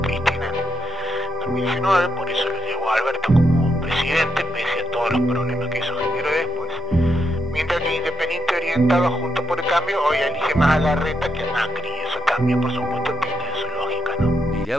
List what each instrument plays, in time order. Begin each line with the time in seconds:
Already playing: double bass section E1, cello section E2, synth texture G4 B4 D5, grand piano B5 D6
0.56 violin section G4 B4 D5
1.47 cello section B2
2.38 violin section G4 B4 D5
3.28 double bass section E1, cello section E2, synth texture G4 B4 D5
4.20 violin section G4 B4 D5, grand piano D6
5.11 cello section B2
6.01 violin section G4 B4 D5, grand piano B5
6.93 double bass section E1, cello section E2, synth texture G4 B4 D5
7.83 violin section G4 B4 D5
8.74 cello section B2
9.65 violin section G4 B4 D5
10.10 grand piano E5
10.55 double bass section E1, cello section E2, synth texture G4 B4 D5, grand piano E5
11.46 violin section G4 B4 D5
12.39 cello section B2
12.82 grand piano G5
13.27 violin section G4 B4 D5
14.19 double bass section E1, cello section E2, synth texture G4 B4 D5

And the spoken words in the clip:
Cristina en 2019, por eso lo llevó Alberto como presidente, pese a todos los problemas que eso generó después. Mientras que Independiente Orientado junto por el cambio hoy elige más a la reta que a Macri, eso también por supuesto tiene su lógica, ¿no? Mira